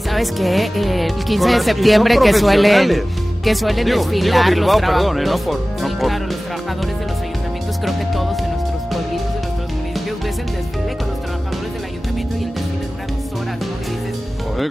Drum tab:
HH |xxxxxxxxxxxxxx|xxxxxxxxxxxxxx|xxxxxxxxxxxxxx|xxxxxxxxxxxxxx|
SD |--o---o---o---|-oo---o---o--o|--o---oo-oo-o-|--o---o--ooo--|
BD |o--oo---oo-ooo|o---o----o--oo|o--oo---oo-ooo|o---o---o----o|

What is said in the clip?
sabes que el 15 Con de la- septiembre que suelen que suelen Digo- desfilar digo Bilbao, los, perdón, eh, no los- por- no sí, por- claro, los trabajadores de los ayuntamientos, creo que todos en nuestros pueblitos, en nuestros municipios ves el desfile con los trabajadores del ayuntamiento y el desfile dura dos horas, ¿no? Y dices, Joder,